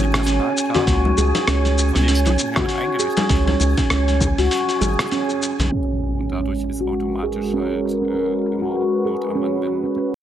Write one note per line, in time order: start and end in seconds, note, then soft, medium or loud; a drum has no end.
0.00 0.40 G#1 medium
0.00 5.74 G#5 medium
0.14 0.25 C#4 medium
0.14 cross-stick medium
0.14 open hi-hat soft
0.14 shaker soft
0.26 0.73 C#4 medium
0.26 open hi-hat medium
0.26 shaker soft
0.57 shaker medium
0.74 0.87 F#4 medium
0.74 open hi-hat soft
0.74 high conga soft
0.74 low conga medium
0.74 shaker soft
0.87 1.14 C#2 medium
0.87 kick loud
0.87 open hi-hat medium
0.87 shaker soft
1.05 high conga medium
1.18 1.32 C#2 medium
1.18 1.34 G#4 medium
1.18 muted conga soft
1.18 shaker medium
1.35 open hi-hat soft
1.35 muted conga medium
1.35 shaker soft
1.47 1.91 C#2 loud
1.47 1.65 C#4 loud
1.47 cross-stick medium
1.47 open hi-hat medium
1.47 shaker soft
1.65 open hi-hat soft
1.65 high conga soft
1.65 shaker soft
1.78 shaker medium
1.95 2.28 C#2 loud
1.95 2.07 C#4 medium
1.95 open hi-hat soft
1.95 high conga soft
1.95 shaker soft
2.08 2.55 C#4 medium
2.08 open hi-hat medium
2.08 shaker soft
2.26 2.37 B1 medium
2.26 open hi-hat soft
2.26 muted conga soft
2.26 shaker soft
2.39 shaker medium
2.56 2.98 F#4 medium
2.56 kick loud
2.56 cross-stick medium
2.56 open hi-hat soft
2.56 low conga loud
2.56 shaker soft
2.69 open hi-hat medium
2.69 shaker soft
2.99 3.16 G#4 medium
2.99 shaker medium
3.17 open hi-hat soft
3.17 muted conga medium
3.17 high conga soft
3.17 shaker soft
3.29 3.56 C#2 medium
3.29 3.46 C#4 medium
3.29 kick loud
3.29 open hi-hat medium
3.29 shaker soft
3.47 open hi-hat soft
3.47 high conga medium
3.60 3.75 C#2 medium
3.60 muted conga soft
3.60 shaker medium
3.77 3.89 C#4 medium
3.77 kick medium
3.77 open hi-hat soft
3.77 muted conga medium
3.77 shaker soft
3.90 4.34 C#2 medium
3.90 4.37 C#4 medium
3.90 cross-stick medium
3.90 open hi-hat medium
3.90 shaker soft
4.08 open hi-hat soft
4.08 high conga soft
4.08 shaker soft
4.21 kick loud
4.21 low conga medium
4.21 shaker medium
4.38 4.49 C#2 loud
4.38 4.80 F#4 medium
4.38 open hi-hat soft
4.38 high conga soft
4.38 shaker soft
4.51 open hi-hat medium
4.51 shaker soft
4.69 open hi-hat soft
4.69 shaker soft
4.81 4.96 G#1 medium
4.81 4.98 G#4 medium
4.81 high conga medium
4.81 shaker medium
4.99 cross-stick medium
4.99 open hi-hat soft
4.99 shaker soft
5.11 5.28 C#4 loud
5.11 open hi-hat medium
5.11 shaker soft
5.29 shaker soft
5.42 shaker medium
5.59 5.70 B1 medium
5.59 5.71 C#4 medium
5.59 open hi-hat soft
5.59 high conga soft
5.59 low conga medium
5.59 shaker soft
5.72 10.14 G#3 medium
5.72 5.89 C#4 medium
5.72 impact medium
5.72 shaker soft
5.90 shaker soft
6.03 shaker medium
6.20 6.31 C#4 medium
6.20 shaker soft
6.33 6.79 C#4 medium
6.33 10.14 F#4 medium
6.33 shaker soft
6.63 shaker medium
6.71 10.14 B4 medium
6.81 7.22 F#4 medium
6.81 10.14 A#4 medium
6.81 shaker soft
6.94 shaker soft
7.23 7.40 G#4 medium
7.23 shaker medium
7.42 shaker soft
7.53 7.70 C#4 medium
7.53 shaker soft
7.85 shaker medium
8.01 8.13 C#4 medium
8.01 shaker soft
8.14 8.61 C#4 medium
8.14 shaker soft
8.33 shaker soft
8.45 shaker medium
8.62 9.04 F#4 medium
8.62 shaker soft
8.75 shaker soft
9.05 9.22 G#4 medium
9.05 shaker medium
9.23 shaker soft
9.35 9.52 C#4 medium
9.35 shaker soft
9.66 shaker medium
9.84 9.95 C#4 medium
9.84 shaker soft
9.96 10.14 C#4 medium
9.96 shaker soft